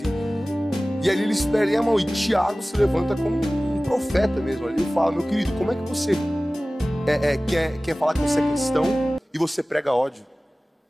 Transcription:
0.04 0.46 G2 medium
0.04 1.07 G2 medium
0.04 0.46 D3 medium
0.04 0.46 G3 medium
0.04 0.47 A#3 medium
0.04 0.46 D4 medium
0.04 0.44 G4 medium
0.04 kick loud
0.04 closed hi-hat medium
0.45 0.71 G3 soft
0.45 0.72 A#3 soft
0.45 0.74 D4 medium
0.45 0.73 D4 soft
0.45 0.72 G4 soft
0.45 closed hi-hat medium
0.72 1.14 G3 medium
0.72 1.14 A#3 medium
0.72 1.14 C4 medium
0.72 1.13 D4 medium
0.72 1.12 G4 medium
0.72 snare loud
0.72 closed hi-hat medium
1.12 1.40 A#3 soft
1.12 2.48 D4 loud
1.12 1.40 D4 medium
1.12 1.39 G4 medium
1.12 closed hi-hat medium
1.17 1.40 G3 soft
1.40 2.42 D2 medium
1.40 1.82 G2 medium
1.40 1.82 D3 medium
1.40 1.82 G3 medium
1.40 1.82 A#3 medium
1.40 1.81 D4 medium
1.40 1.80 G4 medium
1.40 kick loud
1.40 closed hi-hat medium
1.81 2.06 G3 soft
1.81 2.07 A#3 medium
1.81 2.08 D4 medium
1.81 2.07 G4 medium
1.81 closed hi-hat medium
2.07 2.49 G3 medium
2.07 2.50 A#3 medium
2.07 2.49 D4 medium
2.07 2.47 G4 medium
2.07 snare loud
2.07 closed hi-hat medium
2.48 2.74 G3 soft
2.48 2.75 A#3 medium
2.48 2.75 D4 soft
2.48 2.75 G4 medium
2.48 closed hi-hat medium
2.74 3.77 C2 medium
2.74 3.16 C3 medium
2.74 3.17 G3 medium
2.74 3.14 C4 loud
2.74 3.17 C4 medium
2.74 3.17 E4 medium
2.74 3.15 G4 medium
2.74 kick loud
2.74 closed hi-hat medium
3.16 3.42 C4 soft
3.16 3.46 E4 loud
3.16 3.43 E4 medium
3.16 3.42 G4 medium
3.16 closed hi-hat medium
3.42 3.84 G3 medium
3.42 3.85 C4 medium
3.42 3.88 D4 medium
3.42 3.84 E4 medium
3.42 3.83 G4 medium
3.42 snare loud
3.42 closed hi-hat medium
3.84 4.11 C4 medium
3.84 4.10 C4 soft
3.84 4.10 E4 soft
3.84 4.10 G4 medium
3.84 closed hi-hat medium
4.09 4.67 D2 medium
4.09 4.52 C3 medium
4.09 4.52 G3 medium
4.09 4.52 C4 medium
4.09 4.44 C4 medium
4.09 4.52 E4 medium
4.09 4.50 G4 medium
4.09 kick loud
4.09 closed hi-hat medium
4.43 4.55 D#4 medium
4.52 4.78 C4 soft
4.52 4.78 E4 soft
4.52 4.80 E4 medium
4.52 4.78 G4 medium
4.52 closed hi-hat medium
4.77 5.35 E2 medium
4.77 5.20 G3 medium
4.77 5.20 C4 medium
4.77 5.22 D4 medium
4.77 5.20 E4 medium
4.77 5.18 G4 medium
4.77 snare loud
4.77 closed hi-hat medium
5.20 5.46 C4 medium
5.20 5.46 C4 soft
5.20 5.46 E4 soft
5.20 5.45 G4 medium
5.20 closed hi-hat medium
5.45 6.48 F2 medium
5.45 5.87 F2 medium
5.45 5.88 C3 medium
5.45 5.88 F3 medium
5.45 5.91 A3 medium
5.45 5.88 A3 medium
5.45 5.87 C4 medium
5.45 5.86 F4 medium
5.45 kick loud
5.45 closed hi-hat medium
5.86 6.13 A3 soft
5.86 6.14 C4 soft
5.86 6.57 D4 medium
5.86 6.13 F4 medium
5.86 closed hi-hat medium
5.91 6.11 F3 soft
6.12 6.55 F3 medium
6.12 6.55 A3 medium
6.12 6.55 C4 medium
6.12 6.53 F4 medium
6.12 snare loud
6.12 closed hi-hat medium
6.54 6.80 F3 soft
6.54 6.81 A3 soft
6.54 6.83 C4 medium
6.54 6.81 C4 soft
6.54 6.81 F4 medium
6.54 closed hi-hat medium
6.80 7.83 C2 medium
6.80 7.22 F2 medium
6.80 7.23 C3 medium
6.80 7.23 F3 medium
6.80 7.90 A3 medium
6.80 7.22 A3 medium
6.80 7.22 C4 medium
6.80 7.20 F4 medium
6.80 kick loud
6.80 closed hi-hat medium
7.22 7.46 F3 soft
7.22 7.47 A3 soft
7.22 7.49 C4 medium
7.22 7.48 F4 soft
7.22 closed hi-hat medium
7.47 7.90 F3 medium
7.47 7.90 A3 medium
7.47 7.90 C4 medium
7.47 7.89 F4 medium
7.47 snare loud
7.47 closed hi-hat medium
7.90 8.15 F3 soft
7.90 8.16 A3 soft
7.90 8.15 C4 medium
7.90 8.16 F4 medium
7.90 closed hi-hat medium
8.15 9.18 A#1 medium
8.15 8.57 A#2 medium
8.15 8.58 F3 medium
8.15 8.58 C4 medium
8.15 8.59 D4 loud
8.15 8.58 D4 medium
8.15 8.56 F4 medium
8.15 kick loud
8.15 crash loud
8.57 9.18 C4 loud
8.57 8.82 C4 soft
8.57 8.83 D4 soft
8.57 8.83 F4 medium
8.82 9.18 A#2 medium
8.82 9.18 F3 medium
8.82 9.18 C4 medium
8.82 9.18 D4 medium
8.82 9.18 F4 medium
8.82 snare loud
8.82 open hi-hat medium

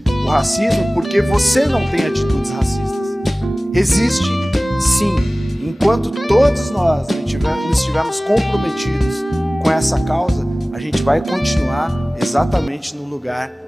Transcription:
0.06 0.43 G1 loud
0.06 0.61 A3 medium
0.06 0.61 B3 medium
0.06 0.62 F4 medium
0.06 0.27 B4 loud
0.06 kick loud
0.06 closed hi-hat medium
0.27 0.42 D5 medium
0.38 1.02 E5 loud
0.38 closed hi-hat medium
0.56 muted fingered electric bass stroke soft
0.70 0.94 G1 loud
0.70 0.97 A3 medium
0.70 0.98 B3 medium
0.70 0.98 F4 loud
0.70 snare loud
0.70 closed hi-hat medium
0.70 tambourine loud
1.01 1.84 A3 medium
1.01 1.84 B3 medium
1.01 1.84 G4 medium
1.01 1.35 D5 medium
1.01 closed hi-hat medium
1.19 1.54 D2 medium
1.34 1.53 B4 loud
1.34 kick medium
1.34 closed hi-hat medium
1.55 1.67 A4 loud
1.65 1.90 F1 loud
1.65 closed hi-hat medium
1.70 3.55 G4 loud
1.85 snare soft
1.97 2.25 A3 medium
1.97 2.25 B3 medium
1.97 2.25 F4 medium
1.97 snare loud
1.97 closed hi-hat medium
1.97 tambourine loud
2.16 2.40 G1 medium
2.28 3.24 A3 medium
2.28 3.24 B3 medium
2.28 3.24 F4 medium
2.28 kick medium
2.28 closed hi-hat medium
2.49 snare soft
2.61 2.86 G1 loud
2.61 kick loud
2.61 closed hi-hat medium
2.93 closed hi-hat medium
3.25 3.49 G1 loud
3.25 snare loud
3.25 closed hi-hat medium
3.25 tambourine loud
3.42 3.82 A3 loud
3.42 3.82 B3 medium
3.42 3.83 F4 loud
3.57 closed hi-hat medium
3.74 3.85 C2 loud
3.89 4.13 D2 loud
3.89 4.44 F#3 medium
3.89 4.44 C4 medium
3.89 4.45 E4 medium
3.89 4.08 A#4 loud
3.89 kick medium
3.89 closed hi-hat medium
4.10 4.24 C5 medium
4.20 4.58 F#2 loud
4.20 4.53 D5 loud
4.20 closed hi-hat medium
4.41 snare soft
4.53 5.08 F#3 medium
4.53 5.08 C4 medium
4.53 5.08 E4 loud
4.53 5.17 C5 loud
4.53 kick medium
4.53 snare loud
4.53 closed hi-hat medium
4.53 tambourine loud
4.70 4.84 C2 medium
4.85 5.01 B1 loud
4.85 kick medium
4.85 closed hi-hat medium
5.03 5.16 A1 medium
5.17 5.54 G1 loud
5.17 5.72 A3 medium
5.17 5.72 B3 medium
5.17 5.73 F4 medium
5.17 kick loud
5.17 crash medium
5.49 closed hi-hat medium
5.66 muted fingered electric bass stroke soft
5.80 6.05 G1 medium
5.80 6.08 A3 medium
5.80 6.08 B3 medium
5.80 6.09 E4 loud
5.80 snare loud
5.80 closed hi-hat medium
5.80 tambourine loud
6.13 6.95 A3 medium
6.13 6.96 B3 medium
6.13 6.96 F4 medium
6.13 closed hi-hat medium
6.17 7.39 D5 medium
6.30 6.65 D2 medium
6.45 kick medium
6.45 closed hi-hat medium
6.77 7.01 F1 medium
6.77 closed hi-hat medium
7.08 7.36 A3 medium
7.08 7.36 B3 medium
7.08 7.37 F4 medium
7.08 snare loud
7.08 closed hi-hat medium
7.08 tambourine loud
7.26 7.50 G1 medium
7.40 7.72 G3 medium
7.40 7.73 B3 medium
7.40 7.73 F4 medium
7.40 kick medium
7.40 closed hi-hat medium
7.46 7.74 A#4 medium
7.60 snare soft
7.73 7.97 C2 loud
7.73 kick medium
7.73 closed hi-hat medium
7.78 7.92 C5 medium
7.95 8.09 A#4 medium
8.05 closed hi-hat medium
8.09 8.38 G4 medium
8.36 8.60 C2 medium
8.36 snare loud
8.36 closed hi-hat medium
8.36 tambourine loud
8.41 10.26 G4 medium
8.54 8.94 A#3 medium
8.54 8.94 D4 medium
8.54 8.94 E4 medium
8.69 closed hi-hat medium
8.85 9.10 C2 medium
9.00 9.55 A#3 medium
9.00 9.56 D4 medium
9.00 9.56 G4 medium
9.00 kick medium
9.00 closed hi-hat medium
9.32 9.69 E2 medium
9.32 closed hi-hat medium
9.65 10.20 A#3 medium
9.65 10.20 D4 medium
9.65 10.20 E4 loud
9.65 snare loud
9.65 closed hi-hat medium
9.65 tambourine loud
9.81 10.16 C2 loud
9.97 kick medium
9.97 closed hi-hat medium
10.28 10.66 G1 loud
10.28 10.83 A3 medium
10.28 10.84 B3 medium
10.28 10.84 F4 medium
10.28 kick loud
10.28 closed hi-hat medium
10.61 closed hi-hat medium
10.77 muted fingered electric bass stroke soft
10.92 11.16 G1 medium
10.92 11.20 A3 loud
10.92 11.20 B3 medium
10.92 11.21 G4 loud
10.92 snare loud
10.92 closed hi-hat medium
10.92 tambourine loud
11.25 12.07 A3 medium
11.25 12.07 B3 medium
11.25 12.08 F4 medium
11.25 closed hi-hat medium
11.29 12.51 D5 medium
11.42 11.77 D2 medium
11.57 kick medium
11.57 closed hi-hat medium
11.88 12.12 F1 loud
11.88 closed hi-hat medium
12.20 12.48 A3 medium
12.20 12.48 B3 medium
12.20 12.48 F4 loud
12.20 snare loud
12.20 closed hi-hat medium
12.20 tambourine loud
12.38 12.62 G1 medium
12.52 12.68 G3 medium
12.52 12.68 B3 medium
12.52 12.68 F4 medium
12.52 kick medium
12.52 closed hi-hat medium
12.57 12.68 A#4 medium

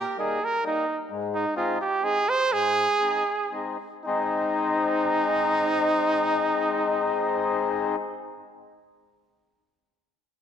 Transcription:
0.00 0.16 G4 medium
0.17 0.39 G3 medium
0.17 0.39 A#3 medium
0.17 0.40 D#4 loud
0.17 0.46 G#4 loud
0.45 0.65 A#4 loud
0.63 0.85 G3 medium
0.63 0.85 A#3 medium
0.63 0.85 D#4 medium
0.63 0.98 D#4 medium
1.11 1.45 G#2 loud
1.35 1.55 D#4 medium
1.56 1.78 G#3 medium
1.56 1.78 C4 medium
1.56 1.79 D#4 loud
1.56 1.79 F4 medium
1.81 2.06 G4 loud
2.02 2.24 G#3 medium
2.02 2.25 C4 medium
2.02 2.25 D#4 medium
2.02 2.31 G#4 loud
2.29 2.54 C5 loud
2.51 2.87 G#2 medium
2.51 3.52 G#4 loud
3.00 3.23 G#3 medium
3.00 3.23 C4 medium
3.00 3.24 D#4 medium
3.52 3.76 G#3 medium
3.52 3.77 C4 medium
3.52 3.77 D#4 medium
4.05 7.96 G#3 loud
4.05 7.95 C4 medium
4.05 7.95 D#4 loud
4.05 7.96 D#4 loud

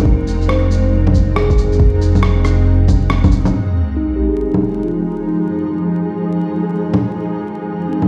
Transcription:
0.00 3.52 F1 medium
0.00 3.49 G#3 medium
0.00 3.49 C4 medium
0.00 0.38 D#4 medium
0.00 3.49 D#4 medium
0.00 0.82 A#4 medium
0.05 kick loud
0.27 shaker medium
0.41 shaker soft
0.48 1.69 C5 medium
0.48 cross-stick loud
0.71 shaker medium
1.07 low bongo medium
1.14 kick medium
1.14 shaker medium
1.36 2.56 G#4 medium
1.36 cross-stick loud
1.50 kick loud
1.50 shaker soft
1.58 shaker medium
1.72 shaker soft
1.80 kick loud
2.02 shaker medium
2.15 low bongo soft
2.15 shaker soft
2.23 cross-stick loud
2.45 cross-stick medium
2.45 shaker medium
2.88 kick medium
2.88 low bongo soft
2.88 shaker medium
3.10 3.71 C4 medium
3.10 cross-stick loud
3.24 kick loud
3.24 low bongo medium
3.24 shaker soft
3.31 shaker medium
3.45 low bongo medium
3.45 shaker soft
3.53 8.07 F3 medium
3.53 8.07 G#3 medium
3.53 8.07 D#4 medium
3.53 8.07 G#4 medium
3.53 sub drop medium
3.97 5.17 D#4 medium
4.16 5.28 G4 soft
4.29 5.43 G#4 soft
4.54 low bongo soft
4.84 6.04 F4 soft
5.27 6.47 D#4 soft
6.94 low bongo medium
7.88 8.07 C4 soft
7.88 8.07 D#4 medium
8.02 low bongo soft

